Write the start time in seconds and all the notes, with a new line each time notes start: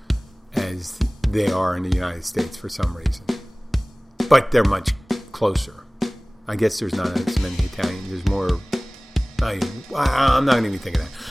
0.10 kick, open hi-hat
0.56 snare, open hi-hat
1.01 kick, open hi-hat
1.24 kick
1.46 snare, open hi-hat
1.92 kick, open hi-hat
2.38 snare, open hi-hat
2.83 kick, open hi-hat
3.06 kick
3.28 snare, open hi-hat
3.74 kick, open hi-hat
4.19 snare, open hi-hat
4.65 kick, open hi-hat
4.87 kick
5.10 snare, open hi-hat
5.56 kick, open hi-hat
6.01 snare, open hi-hat
6.93 snare
7.04 snare
7.16 snare
7.27 snare
7.37 kick, crash
7.59 kick, crash
7.82 snare, crash
8.05 crash
8.26 kick, crash
8.49 kick, crash
8.72 snare, crash
8.94 crash
9.16 kick, crash
9.39 kick, crash
9.61 snare, crash
9.84 crash
10.05 kick, crash
10.28 kick, crash
10.51 snare, crash
10.73 crash
10.95 kick, crash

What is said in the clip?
as they are in the United States for some reason, but they're much closer. I guess there's not as many Italian. There's more. I, am not going to even think of that.